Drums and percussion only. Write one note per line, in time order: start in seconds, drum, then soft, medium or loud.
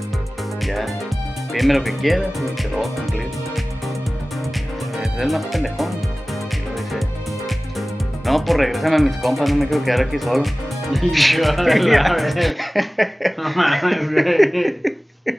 0.02 closed hi-hat medium
0.02 shaker soft
0.13 kick loud
0.13 closed hi-hat medium
0.13 shaker soft
0.26 closed hi-hat soft
0.26 shaker soft
0.38 open hi-hat loud
0.38 shaker medium
0.51 closed hi-hat medium
0.51 shaker soft
0.62 kick loud
0.62 clap loud
0.62 closed hi-hat medium
0.62 shaker soft
0.76 closed hi-hat soft
0.76 shaker soft
0.87 open hi-hat loud
0.87 shaker medium
1.00 closed hi-hat medium
1.00 shaker soft
1.12 kick loud
1.12 closed hi-hat medium
1.12 shaker soft
1.26 shaker soft
1.36 open hi-hat loud
1.36 shaker medium
1.50 closed hi-hat medium
1.50 shaker soft
1.61 kick loud
1.61 clap loud
1.61 closed hi-hat medium
1.61 shaker soft
1.74 closed hi-hat soft
1.74 shaker soft
1.86 open hi-hat loud
1.86 high conga medium
1.86 shaker medium
1.99 closed hi-hat medium
1.99 high conga medium
1.99 shaker soft
2.10 kick loud
2.10 closed hi-hat medium
2.10 shaker soft
2.24 shaker soft
2.35 open hi-hat loud
2.35 low conga medium
2.35 shaker medium
2.48 closed hi-hat medium
2.48 shaker soft
2.59 kick loud
2.59 clap loud
2.59 closed hi-hat medium
2.59 shaker soft
2.73 shaker soft
2.84 open hi-hat loud
2.84 shaker medium
2.97 closed hi-hat medium
2.97 low conga medium
2.97 shaker soft
3.08 kick loud
3.08 closed hi-hat medium
3.08 shaker soft
3.22 shaker soft
3.33 open hi-hat loud
3.33 low conga medium
3.33 shaker medium
3.46 closed hi-hat medium
3.46 shaker soft
3.57 kick loud
3.57 clap loud
3.57 closed hi-hat medium
3.57 shaker soft
3.71 closed hi-hat soft
3.71 shaker soft
3.82 open hi-hat loud
3.82 high conga medium
3.82 shaker medium
3.95 closed hi-hat medium
3.95 high conga medium
3.95 shaker soft
4.06 kick loud
4.06 closed hi-hat medium
4.06 shaker soft
4.20 low conga loud
4.20 shaker soft
4.31 open hi-hat loud
4.31 shaker medium
4.44 closed hi-hat medium
4.44 low conga loud
4.44 shaker soft
4.55 kick loud
4.55 clap loud
4.55 closed hi-hat medium
4.55 shaker soft
4.69 shaker soft
4.80 open hi-hat loud
4.80 shaker medium
4.93 closed hi-hat medium
4.93 shaker soft
5.05 kick loud
5.05 closed hi-hat medium
5.05 shaker soft
5.18 shaker soft
5.29 open hi-hat loud
5.29 shaker medium
5.42 closed hi-hat medium
5.42 shaker soft
5.54 kick loud
5.54 clap loud
5.54 closed hi-hat medium
5.54 shaker soft
5.67 closed hi-hat soft
5.67 shaker soft
5.79 open hi-hat loud
5.79 high conga medium
5.79 shaker medium
5.92 closed hi-hat medium
5.92 high conga medium
5.92 shaker soft
6.03 kick loud
6.03 closed hi-hat medium
6.03 shaker soft
6.17 shaker soft
6.28 open hi-hat loud
6.28 low conga medium
6.28 shaker medium
6.41 closed hi-hat medium
6.41 shaker soft
6.52 kick loud
6.52 clap loud
6.52 closed hi-hat medium
6.52 shaker soft
6.66 shaker soft
6.77 open hi-hat loud
6.77 shaker medium
6.90 closed hi-hat medium
6.90 low conga medium
6.90 shaker soft
7.01 kick loud
7.01 closed hi-hat medium
7.01 shaker soft
7.15 shaker soft
7.26 open hi-hat loud
7.26 low conga medium
7.26 shaker medium
7.39 closed hi-hat soft
7.39 shaker soft
7.50 kick loud
7.50 clap loud
7.50 closed hi-hat medium
7.50 shaker soft
7.64 closed hi-hat soft
7.64 shaker soft
7.75 open hi-hat loud
7.75 high conga medium
7.75 shaker medium
7.88 closed hi-hat medium
7.88 high conga medium
7.88 shaker soft
8.00 kick loud
8.00 closed hi-hat medium
8.00 shaker soft
8.13 low conga loud
8.13 shaker soft
8.25 kick medium
8.25 open hi-hat loud
8.25 shaker medium
8.38 closed hi-hat soft
8.38 low conga medium
8.38 shaker soft
8.49 kick loud
8.49 clap loud
8.49 closed hi-hat medium
8.49 shaker soft
8.63 shaker soft
8.74 open hi-hat loud
8.74 shaker medium
8.87 closed hi-hat soft
8.87 shaker soft
8.98 kick loud
8.98 closed hi-hat medium
8.98 shaker soft
9.12 shaker soft
9.23 open hi-hat loud
9.23 shaker medium
9.36 closed hi-hat medium
9.36 shaker soft
9.47 kick loud
9.47 clap loud
9.47 closed hi-hat medium
9.47 shaker soft
9.61 closed hi-hat soft
9.61 shaker soft
9.72 open hi-hat loud
9.72 high conga medium
9.72 shaker medium
9.85 closed hi-hat medium
9.85 high conga medium
9.85 shaker soft
9.97 kick loud
9.97 closed hi-hat medium
9.97 shaker soft
10.11 shaker soft
10.22 open hi-hat loud
10.22 low conga medium
10.22 shaker medium
10.35 closed hi-hat medium
10.35 shaker soft
10.46 kick loud
10.46 clap loud
10.46 closed hi-hat medium
10.46 shaker soft
10.60 shaker soft
10.71 open hi-hat loud
10.71 shaker medium
10.84 closed hi-hat medium
10.84 low conga medium
10.84 shaker soft
10.95 kick loud
10.95 closed hi-hat medium
10.95 shaker soft
11.09 shaker soft
11.20 open hi-hat loud
11.20 low conga medium
11.20 shaker medium
11.33 closed hi-hat medium
11.33 shaker soft
11.44 kick loud
11.44 clap loud
11.44 closed hi-hat medium
11.44 shaker soft
11.58 closed hi-hat soft
11.58 shaker soft
11.69 open hi-hat loud
11.69 high conga medium
11.69 shaker medium
11.82 closed hi-hat medium
11.82 high conga medium
11.82 shaker soft
11.94 kick loud
11.94 closed hi-hat medium
11.94 shaker soft
12.06 low conga medium
12.06 shaker soft
12.18 open hi-hat loud
12.18 shaker medium
12.31 closed hi-hat medium
12.31 low conga loud
12.31 shaker soft
12.43 kick loud
12.43 clap loud
12.43 closed hi-hat medium
12.43 shaker soft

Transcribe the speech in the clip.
ya, pídeme lo que quieras y te lo voy a cumplir. Y otro, es el más pendejón. Y luego dice, no, pues regrésame a mis compas, no me quiero quedar aquí solo. no mames, güey.